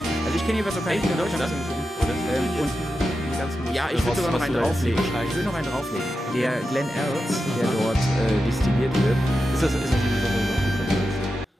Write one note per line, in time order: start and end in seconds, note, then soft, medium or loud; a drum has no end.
0.02 0.58 D#2 loud
0.02 0.37 D#3 medium
0.02 0.37 F3 medium
0.02 0.37 A#3 medium
0.02 0.35 D#4 loud
0.02 0.36 F4 medium
0.02 3.96 F4 medium
0.02 3.96 G4 medium
0.02 0.35 G4 medium
0.02 3.96 D#5 medium
0.02 0.22 F5 medium
0.02 ride loud
0.02 crash loud
0.02 shaker medium
0.20 0.36 D5 medium
0.20 shaker soft
0.36 0.67 D#3 medium
0.36 0.69 A#3 soft
0.36 0.69 F4 medium
0.36 0.70 G4 medium
0.36 0.55 C#5 loud
0.36 ride medium
0.54 0.72 C5 medium
0.54 shaker soft
0.68 0.97 A#1 medium
0.68 1.00 D#3 medium
0.68 1.01 F3 medium
0.68 1.01 A#3 medium
0.68 1.01 F4 medium
0.68 1.00 G4 medium
0.68 0.88 D5 medium
0.68 ride medium
0.68 shaker loud
0.87 1.05 A#4 loud
0.87 shaker soft
1.01 1.84 D#2 medium
1.01 1.36 D#3 medium
1.01 1.31 F3 medium
1.01 1.33 A#3 medium
1.01 1.35 D#4 medium
1.01 1.33 F4 medium
1.01 1.35 G4 medium
1.01 1.20 G4 loud
1.01 snare loud
1.01 ride loud
1.19 1.39 A#4 loud
1.33 1.66 D#3 medium
1.33 1.67 F3 medium
1.33 1.68 A#3 medium
1.33 1.67 F4 medium
1.33 1.64 G4 medium
1.33 shaker loud
1.37 1.71 F4 medium
1.37 ride medium
1.52 shaker soft
1.66 1.99 A#3 soft
1.66 1.99 F4 medium
1.66 2.00 G4 medium
1.66 3.63 G4 loud
1.70 ride medium
1.98 2.57 D#2 loud
1.98 2.33 D#3 medium
1.98 2.34 F3 medium
1.98 2.33 A#3 medium
1.98 2.31 F4 medium
1.98 2.30 G4 medium
1.98 shaker loud
2.02 2.33 D#4 loud
2.02 kick loud
2.02 ride loud
2.18 shaker soft
2.31 2.65 A#3 soft
2.31 2.66 F4 medium
2.31 2.66 G4 medium
2.35 2.65 D#3 medium
2.35 ride medium
2.51 shaker soft
2.65 2.94 A#1 medium
2.65 2.97 D#3 medium
2.65 2.99 F3 medium
2.65 2.98 A#3 medium
2.65 2.98 F4 medium
2.65 2.97 G4 medium
2.65 ride medium
2.65 shaker loud
2.84 shaker soft
2.98 3.82 D#2 medium
2.98 3.34 D#3 medium
2.98 3.29 F3 medium
2.98 3.30 A#3 medium
2.98 3.32 D#4 loud
2.98 3.31 F4 medium
2.98 3.31 G4 medium
2.98 kick medium
2.98 snare loud
2.98 ride medium
3.30 3.63 D#3 medium
3.30 3.65 F3 medium
3.30 3.65 A#3 medium
3.30 3.64 F4 medium
3.30 3.62 G4 medium
3.30 ride medium
3.30 shaker loud
3.50 shaker soft
3.63 3.97 A#3 medium
3.63 3.98 F4 medium
3.63 3.98 G4 medium
3.63 ride medium
3.67 shaker soft
3.96 4.53 A#1 medium
3.96 4.31 A#2 medium
3.96 4.31 D3 medium
3.96 4.31 F3 medium
3.96 4.30 A#3 medium
3.96 4.28 D4 medium
3.96 7.90 F4 medium
3.96 4.28 A#4 medium
3.96 7.90 A#4 medium
3.96 7.90 D5 medium
3.96 kick loud
3.96 crash loud
3.96 shaker medium
4.16 shaker soft
4.29 4.61 A#2 medium
4.29 4.62 D3 medium
4.29 4.61 F3 medium
4.29 4.62 A#3 medium
4.29 4.63 D4 medium
4.29 4.64 A#4 medium
4.29 ride medium
4.49 shaker soft
4.62 4.91 F2 medium
4.62 4.95 A#2 medium
4.62 4.95 D3 medium
4.62 4.96 F3 medium
4.62 4.95 A#3 medium
4.62 4.94 D4 medium
4.62 4.94 A#4 medium
4.62 ride medium
4.62 shaker medium
4.82 shaker soft
4.95 5.78 A#1 medium
4.95 5.30 A#2 medium
4.95 5.31 D3 medium
4.95 5.28 F3 medium
4.95 5.29 A#3 medium
4.95 5.30 D4 medium
4.95 5.29 A#4 medium
4.95 5.34 C6 loud
4.95 snare loud
4.95 ride loud
5.29 5.60 A#2 medium
5.29 5.60 D3 medium
5.29 5.63 F3 medium
5.29 5.63 A#3 medium
5.29 5.63 D4 medium
5.29 5.61 A#4 medium
5.29 5.46 G5 loud
5.29 ride medium
5.29 shaker medium
5.46 5.66 C6 medium
5.46 shaker soft
5.62 5.94 F3 soft
5.62 5.95 A#3 soft
5.62 5.95 D4 medium
5.62 5.96 A#4 medium
5.62 5.80 F5 medium
5.62 ride medium
5.62 shaker soft
5.82 5.96 D5 loud
5.94 6.29 A#2 medium
5.94 6.29 D3 medium
5.94 6.29 F3 medium
5.94 6.29 A#3 medium
5.94 6.29 D4 medium
5.94 6.28 A#4 medium
5.99 6.14 F5 loud
6.16 6.34 D5 medium
6.29 6.59 A#2 medium
6.29 6.59 D3 medium
6.29 6.60 F3 medium
6.29 6.61 A#3 medium
6.29 6.63 D4 medium
6.29 6.62 A#4 medium
6.29 6.47 C5 loud
6.49 6.66 C5 medium
6.61 6.92 A#2 medium
6.61 6.92 D3 medium
6.61 6.95 F3 medium
6.61 6.95 A#3 medium
6.61 6.96 D4 medium
6.61 6.84 D5 loud
6.65 6.94 A#4 medium
6.83 6.99 A#4 loud
6.95 7.30 A#2 medium
6.95 7.29 D3 medium
6.95 7.27 F3 medium
6.95 7.28 A#3 medium
6.95 7.29 D4 medium
6.95 7.12 G4 loud
6.95 7.28 A#4 medium
6.95 snare medium
7.14 7.28 A#4 medium
7.29 7.58 A#2 medium
7.29 7.59 D3 medium
7.29 7.61 F3 medium
7.29 7.61 A#3 medium
7.29 7.60 D4 medium
7.29 7.62 F4 loud
7.29 7.59 A#4 medium
7.29 snare medium
7.46 snare medium
7.60 7.93 F3 soft
7.60 7.94 A#3 medium
7.60 7.94 D4 medium
7.60 7.94 G4 loud
7.60 7.93 A#4 medium
7.60 snare medium
7.79 snare medium
7.94 8.49 C2 medium
7.94 8.27 C3 medium
7.94 8.27 G3 medium
7.94 8.27 A#3 medium
7.94 8.92 C4 loud
7.94 8.28 D#4 medium
7.94 9.91 D#4 medium
7.94 8.93 G4 loud
7.94 8.26 A#4 medium
7.94 kick loud
7.94 crash loud
7.98 9.91 A#4 medium
7.98 9.91 C5 medium
8.27 8.61 A#3 medium
8.27 8.61 D#4 medium
8.27 8.60 A#4 medium
8.27 ride medium
8.60 8.88 C2 medium
8.60 8.93 G3 medium
8.60 8.93 A#3 medium
8.60 8.92 D#4 medium
8.60 8.92 A#4 medium
8.60 kick medium
8.60 ride medium
8.92 9.74 C2 loud
8.92 9.27 C3 medium
8.92 9.23 G3 medium
8.92 9.25 A#3 medium
8.92 9.90 C4 medium
8.92 9.26 D#4 medium
8.92 9.90 G4 medium
8.92 9.26 A#4 medium
8.92 9.30 C5 medium
8.92 snare loud
8.92 ride loud
9.24 9.58 G3 medium
9.24 9.59 A#3 medium
9.24 9.59 D#4 medium
9.24 9.56 A#4 medium
9.24 9.63 D#5 loud
9.24 ride medium
9.57 9.90 A#3 soft
9.57 9.91 D#4 soft
9.57 9.91 A#4 medium
9.57 ride medium
9.61 9.96 F5 loud
9.89 10.46 G1 loud
9.89 10.23 G2 medium
9.89 10.23 D3 medium
9.89 10.24 G3 medium
9.89 10.23 A#3 medium
9.89 10.23 D4 loud
9.89 11.44 D4 medium
9.89 11.44 G4 medium
9.89 10.88 G4 loud
9.89 10.22 A#4 medium
9.89 11.44 A#4 medium
9.89 kick loud
9.89 ride loud
9.94 11.24 G5 loud
10.23 10.53 G3 medium
10.23 10.54 A#3 medium
10.23 10.56 D4 medium
10.23 10.56 A#4 medium
10.23 ride medium
10.54 10.84 G1 medium
10.54 10.88 G3 medium
10.54 10.88 A#3 medium
10.54 10.86 D4 medium
10.54 kick medium
10.58 10.86 A#4 medium
10.58 ride medium
10.88 11.44 G1 medium
10.88 11.23 G2 medium
10.88 11.23 D3 medium
10.88 11.19 G3 medium
10.88 11.20 A#3 medium
10.88 11.21 D4 medium
10.88 11.44 G4 medium
10.88 11.22 A#4 medium
10.88 snare loud
10.88 ride loud
11.20 11.44 G3 medium
11.20 11.44 A#3 medium
11.20 11.44 D4 medium
11.20 11.44 A#4 medium
11.20 ride medium